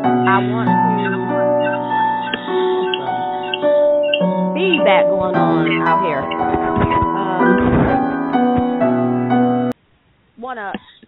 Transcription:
<<
  \new Staff \with { instrumentName = "Grand piano" } { \time 9/8 \key e \dorian \tempo 4. = 39 << { r8 a''4 r2. | r8 b''4 r8 <b'' fis''' g'''>2~ <b'' fis''' g'''>8 | } \\ { fis''4 d''8 a''8 fis'8 fis''8 d''8 cis''8 d''8 | g''4 fis''8 b''8 g'8 g''8 fis''8 e''8 fis''8 | } >> }
  \new Staff \with { instrumentName = "Grand piano" } { \time 9/8 \key e \dorian b,8 fis8 d'4 r4 d'8 fis8 d'8 | e,2 b8 cis'8 b8 b,8 b8 | }
>>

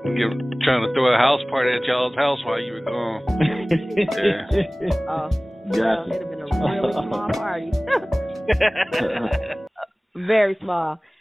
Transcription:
<<
  \new Staff \with { instrumentName = "Upright piano" } { \time 4/4 \key fis \minor \tempo 4 = 74 b'4 b'8 cis''8 b'4 b'8 cis''8 | fis''4 e''8 d''8 cis''4 b'8 cis''8 | fis''4 e''8 d''8 cis''4 b'8 cis''8 | }
  \new Staff \with { instrumentName = "Upright piano" } { \time 4/4 \key fis \minor <cis b eis'>4. r2 r8 | <fis a e'>4. r2 r8 | <fis a e'>4. r2 r8 | }
  \new DrumStaff \with { instrumentName = "Drums" } \drummode { \time 4/4 r4 r4 r4 r4 | <hh bd>8 hh16 hh16 <hh ss>8 <hh bd>16 hh16 <hh bd>8 <hh bd>8 <hh ss>8 hh8 | <hh bd>8 hh16 hh16 <hh ss>8 <hh bd>16 hh16 <hh bd>16 ss16 <hh bd>8 <hh ss>8 <hh bd>8 | }
>>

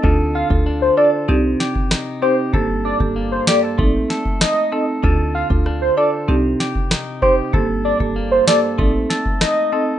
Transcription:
<<
  \new Staff \with { instrumentName = "Soft synth lead" } { \time 4/4 \key g \minor \tempo 4 = 96 r8 f''16 r8 c''16 d''16 r4. r16 c''16 r16 | r8 d''16 r8 c''16 d''16 r4 r16 ees''8. r16 | r8 f''16 r8 c''16 d''16 r4. r16 c''16 r16 | r8 d''16 r8 c''16 d''16 r4 r16 ees''8. r16 | }
  \new Staff \with { instrumentName = "Clean electric guitar" } { \time 4/4 \key g \minor <d a'>8 f'8 d'8 a'8 c8 g'8 ees'8 g'8 | <g, a'>8 d'8 bes8 g'16 a'16 a8 a'8 ees'8 a'8 | <d a'>8 f'8 d'8 a'8 c8 g'8 ees'8 g'8 | <g, a'>8 d'8 bes8 a'8 a8 a'8 ees'8 a'8 | }
  \new Staff \with { instrumentName = "Marimba" } { \time 4/4 \key g \minor <d' f' a'>16 r8 <d' f' a'>16 r8 <d' f' a'>16 r16 <c' ees' g'>4. <c' ees' g'>16 r16 | <bes g' a'>16 r8 <bes g' a'>16 r8 <bes g' a'>16 r16 <c' ees' a'>4. <c' ees' a'>16 r16 | <d' f' a'>16 r8 <d' f' a'>16 r8 <d' f' a'>16 r16 <c' ees' g'>4. <c' ees' g'>16 r16 | <bes g' a'>16 r8 <bes g' a'>16 r8 <bes g' a'>16 r16 <c' ees' a'>4. <c' ees' a'>16 r16 | }
  \new Staff \with { instrumentName = "808-style bass" } { \clef bass \time 4/4 \key g \minor d,8. d,8. r8 c,8 r4. | g,,8. g,,8. r8 a,,8 r4. | d,8. d,8. r8 c,8 r4. | g,,8. g,,8. r8 a,,8 r4. | }
  \new DrumStaff \with { instrumentName = "Drums" } \drummode { \time 4/4 bd8. bd16 r4 r8 sn16 bd16 <ss sn>4 | bd8. bd16 r8 sn8 bd8 sn16 bd16 <ss sn>4 | bd8. bd16 ss4 r8 sn16 bd16 <ss sn>8 bd8 | bd8. bd16 r8 sn8 bd8 sn16 bd16 <ss sn>4 | }
>>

